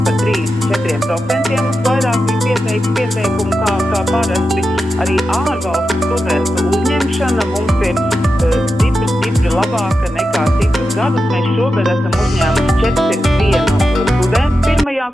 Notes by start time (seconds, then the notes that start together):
0.06 A4, shaker
0.19 B4, shaker
0.34 A2 G3 B3 C4 E4, finger snap, cross-stick, shaker
0.46 shaker
0.61 A2 G3 B3 C4 E4, shaker
0.74 C5, finger snap, cross-stick, shaker
0.89 shaker
1.02 D5, shaker
1.17 shaker
1.30 E5, shaker
1.44 A2 G3 B3 C4 E4, finger snap, cross-stick, shaker
1.57 D5, shaker
1.73 shaker
1.85 A2 G3 B3 C4 E4 C5, shaker
2.01 shaker
2.13 A2 G3 B3 C4 E4, shaker
2.28 A4, shaker
2.41 B4, shaker
2.56 A2 G3 B3 C4 E4, finger snap, cross-stick, shaker
2.68 shaker
2.84 A2 G3 B3 C4 E4, shaker
2.96 A4, finger snap, cross-stick, shaker
3.11 shaker
3.24 E2 G3 B3 D4 F#4 D5, shaker
3.39 shaker
3.52 E5, shaker
3.67 E2 G3 B3 D4 F#4, finger snap, cross-stick, shaker
3.79 D5, shaker
3.95 shaker
4.07 E2 G3 B3 D4 F#4 B4, shaker
4.23 shaker
4.35 E2 G3 B3 D4 F#4, shaker
4.50 G4, shaker
4.63 A4, shaker
4.78 E2 G3 B3 D4 F#4, finger snap, cross-stick, shaker
4.91 shaker
5.06 E2 G3 B3 D4 F#4, shaker
5.18 B4, finger snap, cross-stick, shaker
5.33 shaker
5.46 D5, shaker
5.61 shaker
5.74 E5, shaker
5.89 E2 G3 B3 D4 F#4, finger snap, cross-stick, shaker
6.02 D5, shaker
6.17 shaker
6.29 E2 G3 B3 D4 F#4 B4, shaker
6.46 shaker
6.57 E2 G3 B3 D4 F#4, shaker
6.73 G4, shaker
6.85 A4, shaker
7.00 E2 G3 B3 D4 F#4, finger snap, cross-stick, shaker
7.13 shaker
7.28 E2 G3 B3 D4 F#4, shaker
7.41 B4, finger snap, cross-stick, shaker
7.56 shaker
7.69 A2 G3 B3 C4 E4 D5, kick, shaker
7.84 shaker
7.97 E5, shaker
8.11 A2 G3 B3 C4 E4, finger snap, cross-stick, shaker
8.24 D5, kick, shaker
8.39 kick, shaker
8.52 A2 G3 B3 C4 E4 C5, shaker
8.68 shaker
8.80 A2 G3 B3 C4 E4, kick, shaker
8.95 A4, shaker
9.08 B4, shaker
9.23 A2 G3 B3 C4 E4, finger snap, cross-stick, shaker
9.35 kick, shaker
9.50 A2 G3 B3 C4 E4, shaker
9.63 C5, finger snap, cross-stick, shaker
9.78 shaker
9.91 D5, kick, shaker
10.06 shaker
10.19 E5, shaker
10.33 A2 G3 B3 C4 E4, finger snap, cross-stick, shaker
10.46 D5, kick, shaker
10.62 kick, shaker
10.74 A2 G3 B3 C4 E4 C5, finger snap, cross-stick, shaker
10.90 shaker
11.02 A2 G3 B3 C4 E4
11.18 A4
11.30 B4
11.45 A2 G3 B3 C4 E4
11.73 A2 G3 B3 C4 E4
11.86 C5
12.13 E1 G3 B3 D4 F#4 D5, kick, crash, high agogo, shaker
12.41 E5, high agogo, shaker
12.56 G3 B3 D4 F#4, finger snap, cross-stick, shaker
12.69 D5, kick, low woodblock, shaker
12.84 high agogo
12.96 G3 B3 D4 E4 F#4 B4, shaker
13.12 shaker
13.24 E1 G3 B3 D4 F#4, kick, high agogo, shaker
13.40 G4, kick
13.52 E4 A4, high agogo, shaker
13.67 G1 G3 B3 D4 F#4, finger snap, cross-stick, shaker
13.80 D4, kick, low woodblock, shaker
13.95 G3 B3 D4 F#4, high agogo
14.07 B1 B3 B4, finger snap, cross-stick, shaker
14.22 shaker
14.35 E1 D5, kick, high agogo, shaker
14.63 D4 E5, high agogo, shaker
14.78 G3 B3 D4 F#4, finger snap, cross-stick, shaker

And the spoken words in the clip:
par 34% mums vairāk bija pieteiku, pieteikumu kā, kā parasti. Arī ārvalstu studentu uzņemšana mums ir uh, stipri, stipri labāka nekā citus gadus. Mēs šogad esam uzņēmuši 401 uh, studentu pirmajā